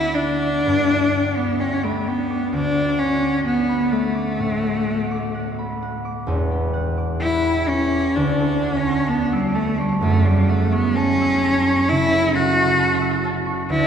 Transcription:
0.00 0.67 D2 medium
0.00 2.29 D4 soft
0.00 0.16 E4 loud
0.00 2.74 F#4 soft
0.00 0.68 E5 medium
0.00 0.17 F#5 medium
0.00 1.83 B5 medium
0.00 0.41 D6 medium
0.15 1.38 D4 medium
0.15 1.12 F#5 medium
0.42 1.36 D6 medium
0.66 2.57 G2 medium
0.89 2.57 G4 medium
1.13 2.97 F#5 medium
1.37 1.62 B3 medium
1.37 2.29 D6 medium
1.60 1.85 C#4 medium
1.60 2.06 G5 medium
1.83 2.09 A3 medium
1.83 3.68 B5 medium
2.07 2.55 B3 medium
2.07 2.57 G5 medium
2.30 3.21 D6 soft
2.53 6.32 D2 medium
2.53 3.00 D4 medium
2.75 4.61 F#4 soft
2.98 3.45 C#4 medium
2.98 3.44 F#5 medium
3.22 4.13 D6 medium
3.45 3.94 B3 medium
3.45 3.90 F#5 medium
3.69 5.57 B5 medium
3.91 5.82 A3 medium
3.91 4.85 F#5 medium
4.14 5.10 D6 medium
4.39 6.31 A2 soft
4.62 8.52 F#4 soft
4.86 5.33 F#5 medium
5.11 6.03 D6 medium
5.34 5.81 F#5 medium
5.59 7.42 B5 medium
5.82 6.72 F#5 medium
6.05 6.96 D6 medium
6.27 8.19 E1 medium
6.27 8.20 E2 medium
6.51 8.20 G4 soft
6.74 8.62 F#5 medium
6.98 7.91 D6 medium
7.20 7.70 E4 medium
7.20 7.67 G5 medium
7.44 8.19 B5 medium
7.68 8.17 C#4 medium
7.68 8.20 G5 medium
7.92 10.05 D6 medium
8.16 10.06 D2 medium
8.16 8.78 D4 medium
8.40 10.24 A4 medium
8.63 10.48 F#5 medium
8.77 9.10 C#4 medium
8.87 9.78 C#6 medium
9.08 9.34 B3 medium
9.08 9.54 A5 medium
9.32 9.56 G3 medium
9.32 11.20 E6 medium
9.54 9.79 A3 medium
9.54 10.95 A5 medium
9.78 10.01 G3 medium
9.78 10.71 C#6 soft
10.01 13.73 F#1 medium
10.01 13.73 F#2 medium
10.01 10.26 A3 medium
10.25 10.50 G3 medium
10.25 12.11 A4 medium
10.49 10.74 A3 medium
10.49 12.33 F#5 medium
10.72 10.97 B3 medium
10.72 11.66 C#6 medium
10.96 11.90 C#4 loud
10.96 11.42 A5 medium
11.21 13.00 E6 medium
11.43 12.78 A5 medium
11.67 12.55 C#6 medium
11.89 13.74 C#3 medium
11.89 12.36 E4 loud
12.12 13.87 A4 medium
12.34 13.24 F#4 medium
12.34 13.87 F#5 medium
12.56 13.45 C#6 medium
12.79 13.24 A5 medium
13.01 13.87 E6 medium
13.25 13.87 A5 medium
13.46 13.87 C#6 medium
13.70 13.87 D2 medium
13.70 13.87 E4 loud

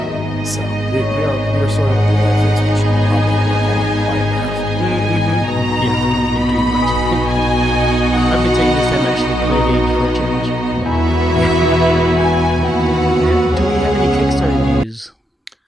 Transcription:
0.00 1.41 A#4 soft
0.00 1.41 A#5 soft
0.10 5.44 G#1 soft
0.10 0.37 G#2 soft
0.10 5.44 G#2 soft
0.10 5.44 B3 soft
0.10 5.44 D#4 soft
0.10 5.44 G#4 soft
0.10 5.44 D#5 soft
0.10 1.90 D#5 soft
0.56 0.82 G#3 soft
1.00 1.27 G#3 soft
1.00 3.65 C#5 soft
1.00 3.65 C#6 soft
1.45 1.72 G#2 soft
1.89 2.16 G#2 soft
1.89 2.80 F#5 medium
2.35 2.62 G#2 soft
2.79 3.06 G#2 soft
2.79 4.56 G#5 medium
2.79 5.44 B5 soft
3.24 3.51 G#3 soft
3.69 3.96 G#3 soft
4.14 4.41 G#2 soft
4.57 4.85 G#2 soft
4.57 5.46 G#5 medium
5.03 5.30 G#2 soft
5.47 10.81 B1 soft
5.47 10.81 B2 soft
5.47 5.75 B2 soft
5.47 10.81 B3 soft
5.47 10.81 D#4 soft
5.47 10.81 F#4 soft
5.47 10.81 D#5 soft
5.47 6.37 A#5 medium
5.93 6.20 B3 soft
6.37 6.64 B3 soft
6.37 7.27 B5 medium
6.82 7.09 B2 medium
6.82 9.47 G#5 soft
7.27 7.54 B2 soft
7.27 8.15 G#5 medium
7.72 7.99 B2 soft
8.17 8.44 B2 medium
8.17 9.52 F#5 medium
8.62 8.89 B3 soft
9.06 9.33 B3 soft
9.51 9.78 B2 medium
9.51 12.16 B4 soft
9.51 12.16 A#5 soft
9.96 10.23 B2 soft
10.41 10.68 B2 soft
10.85 12.61 E1 medium
10.85 12.61 E2 soft
10.85 11.13 E2 medium
10.85 12.61 B3 soft
10.85 12.61 E4 medium
10.85 12.61 F#4 soft
10.85 12.61 B4 soft
10.85 12.16 E5 medium
10.85 13.51 B5 soft
11.31 11.58 E3 soft
11.75 12.02 E3 soft
12.20 12.47 E2 medium
12.20 12.65 G#5 medium
12.65 13.54 D#2 soft
12.65 13.53 B3 soft
12.65 13.09 E4 soft
12.65 13.53 F#4 soft
12.65 13.52 B4 soft
12.65 13.54 F#5 soft
13.09 13.37 E2 soft
13.09 13.54 F#4 soft
13.09 14.83 E6 soft
13.54 14.83 C#2 soft
13.54 13.81 C#3 soft
13.54 14.42 B3 soft
13.54 14.43 G#4 soft
13.54 14.43 C#5 soft
13.54 14.42 F#5 medium
13.99 14.26 C#4 soft
14.44 14.83 B3 soft
14.44 14.71 C#4 soft
14.44 14.83 G#4 soft
14.44 14.83 C#5 soft
14.44 14.83 F5 soft

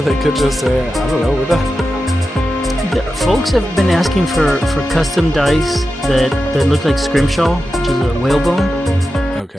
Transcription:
0.00 9.11 G#3 medium
0.00 4.59 C5 medium
0.09 4.59 D#3 medium
0.09 0.43 C4 medium
0.09 9.11 F4 loud
0.09 kick loud
0.09 shaker soft
0.24 0.28 G#4 medium
0.38 0.55 F1 loud
0.38 0.49 C5 medium
0.38 shaker medium
0.52 shaker soft
0.66 0.71 G#4 medium
0.66 kick loud
0.66 cross-stick loud
0.66 mid tom medium
0.66 shaker soft
0.80 0.89 F1 medium
0.94 1.11 F1 loud
0.94 1.28 D#4 medium
0.94 1.02 C5 medium
0.94 shaker medium
1.09 1.20 D#5 medium
1.09 shaker soft
1.22 1.34 F5 medium
1.22 kick loud
1.22 shaker soft
1.37 1.45 D#5 medium
1.51 1.68 F1 medium
1.51 1.68 C4 medium
1.51 1.56 C5 loud
1.51 mid tom medium
1.51 shaker medium
1.65 shaker soft
1.79 2.13 C4 medium
1.79 kick loud
1.79 cross-stick loud
1.79 shaker soft
1.94 1.98 G#4 medium
2.07 2.25 F2 medium
2.07 2.19 C5 medium
2.07 shaker medium
2.22 shaker soft
2.36 2.70 C4 loud
2.36 2.40 G#4 medium
2.36 kick loud
2.36 mid tom medium
2.36 shaker soft
2.64 2.81 F1 medium
2.64 2.72 C5 medium
2.64 shaker medium
2.78 2.90 D#5 medium
2.78 shaker soft
2.92 3.04 F5 medium
2.92 kick loud
2.92 cross-stick medium
2.92 shaker soft
3.06 3.15 F1 loud
3.06 3.14 D#5 medium
3.20 3.38 F1 loud
3.20 3.55 D#4 medium
3.20 3.25 C5 loud
3.20 mid tom medium
3.20 shaker medium
3.35 shaker soft
3.49 kick loud
3.49 shaker soft
3.63 3.68 G#4 medium
3.77 3.95 F2 medium
3.77 3.94 C4 medium
3.77 3.89 C5 medium
3.77 shaker medium
3.91 shaker soft
4.05 4.40 C4 medium
4.05 4.10 G#4 medium
4.05 kick loud
4.05 cross-stick loud
4.05 mid tom medium
4.05 shaker soft
4.33 4.51 F1 medium
4.33 4.42 C5 medium
4.33 shaker medium
4.47 4.59 D#5 medium
4.47 shaker soft
4.62 9.40 C#3 medium
4.62 9.40 A#3 medium
4.62 4.96 C#4 medium
4.62 4.74 F5 medium
4.62 kick loud
4.62 mid tom medium
4.62 shaker soft
4.76 4.84 C#5 medium
4.90 5.08 F1 loud
4.90 4.95 A#4 loud
4.90 shaker medium
5.04 shaker soft
5.18 kick loud
5.18 cross-stick medium
5.18 shaker soft
5.32 5.41 F1 loud
5.32 5.38 G#4 medium
5.46 5.64 F1 loud
5.46 5.81 F4 medium
5.46 5.58 A#4 medium
5.46 mid tom medium
5.46 shaker medium
5.61 shaker soft
5.75 5.80 G#4 medium
5.75 kick loud
5.75 shaker soft
6.03 6.21 F1 medium
6.03 6.20 C#4 medium
6.03 6.11 F5 medium
6.03 shaker medium
6.17 6.29 C#5 medium
6.17 shaker soft
6.32 6.66 C#4 medium
6.32 6.43 F5 medium
6.32 kick loud
6.32 cross-stick medium
6.32 mid tom medium
6.32 shaker soft
6.46 6.54 C#5 medium
6.60 6.78 F2 medium
6.60 6.65 A#4 loud
6.60 shaker medium
6.74 shaker soft
6.88 7.22 C#4 loud
6.88 kick loud
6.88 shaker soft
7.02 7.07 G#4 medium
7.16 7.34 F1 loud
7.16 7.28 A#4 medium
7.16 mid tom medium
7.16 shaker medium
7.31 shaker soft
7.45 7.50 G#4 medium
7.45 kick loud
7.45 cross-stick medium
7.45 shaker soft
7.59 7.68 F1 loud
7.73 7.91 F1 loud
7.73 8.07 F4 medium
7.73 7.81 F5 medium
7.73 shaker medium
7.87 7.99 C#5 medium
7.87 shaker soft
8.01 8.13 F5 medium
8.01 kick loud
8.01 mid tom medium
8.01 shaker soft
8.15 8.23 C#5 medium
8.29 8.47 F1 medium
8.29 8.47 C#4 medium
8.29 8.34 A#4 loud
8.29 shaker medium
8.44 shaker soft
8.58 8.92 C#4 medium
8.58 kick loud
8.58 cross-stick medium
8.58 shaker soft
8.72 8.77 G#4 medium
8.86 9.04 F2 medium
8.86 8.98 A#4 medium
8.86 mid tom medium
8.86 shaker medium
9.01 shaker soft
9.14 9.40 F#3 medium
9.14 9.40 C#4 medium
9.14 9.40 D#4 medium
9.14 9.20 A#4 medium
9.14 kick loud
9.14 shaker soft

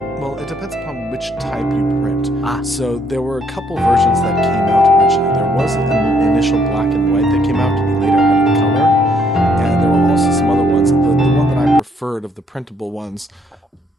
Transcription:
0.00 1.48 A1 medium
0.00 1.49 A3 soft
0.00 3.14 C4 soft
0.00 3.17 G4 medium
0.00 1.55 A4 medium
0.00 1.49 C5 medium
0.00 2.20 G5 medium
0.00 0.21 A5 loud
0.38 1.02 D5 medium
0.72 1.53 E5 medium
1.37 3.70 C2 medium
1.37 3.72 A#3 soft
1.44 3.74 D4 soft
1.44 5.37 F4 soft
1.50 5.40 C5 medium
3.41 3.97 A5 medium
3.76 5.62 F1 medium
3.76 5.63 F2 medium
3.76 4.66 G5 medium
3.93 5.12 A3 medium
4.07 4.66 E4 medium
4.22 4.51 G4 medium
4.22 4.98 F5 medium
4.37 6.02 A4 medium
4.37 5.58 E5 loud
4.52 4.83 G4 medium
4.67 4.98 E4 medium
4.67 8.02 G5 loud
4.84 8.00 G4 medium
4.99 7.57 E4 medium
4.99 5.63 F5 loud
5.14 5.42 A3 medium
5.30 5.62 C3 medium
5.44 7.57 A3 medium
5.59 7.57 C2 medium
5.59 5.90 E5 loud
5.75 7.05 A#3 medium
5.91 6.52 D4 medium
5.91 7.57 E5 loud
6.04 6.36 A4 medium
6.20 8.16 A#4 medium
6.37 6.70 A4 medium
6.53 6.89 D4 medium
6.53 8.31 D5 loud
6.71 7.57 A4 medium
6.90 7.86 D4 medium
7.07 7.38 A#3 medium
7.23 7.53 G2 medium
7.23 8.47 A#5 loud
7.39 7.69 A#3 medium
7.54 8.46 G1 medium
7.54 8.46 G2 medium
7.54 8.31 A5 loud
7.70 8.47 A#3 medium
7.87 8.48 D4 medium
8.01 9.77 G4 medium
8.01 8.74 G5 loud
8.17 8.48 A#4 medium
8.17 8.48 F5 loud
8.32 8.48 D5 medium
8.46 9.37 A2 medium
8.46 11.17 A5 loud
8.61 9.49 A3 medium
8.76 11.34 C4 medium
8.76 11.23 G5 loud
8.91 9.38 E4 medium
9.05 9.92 A4 medium
9.19 11.79 C5 medium
9.34 11.22 F1 medium
9.34 11.23 F2 medium
9.34 9.64 F5 loud
9.50 10.68 A3 medium
9.65 10.22 D4 medium
9.65 11.78 F5 medium
9.79 10.07 G4 medium
9.94 11.80 A4 medium
10.08 10.36 G4 medium
10.23 10.52 D4 medium
10.23 11.80 D5 medium
10.37 11.21 G4 medium
10.54 11.48 D4 medium
10.69 11.02 A3 medium
10.86 11.21 C3 medium
11.04 11.80 A3 medium
11.18 11.80 D2 medium
11.18 11.80 A5 loud
11.35 11.80 C4 medium
11.49 11.80 D4 medium
11.66 11.80 F4 medium
11.66 11.80 G5 loud

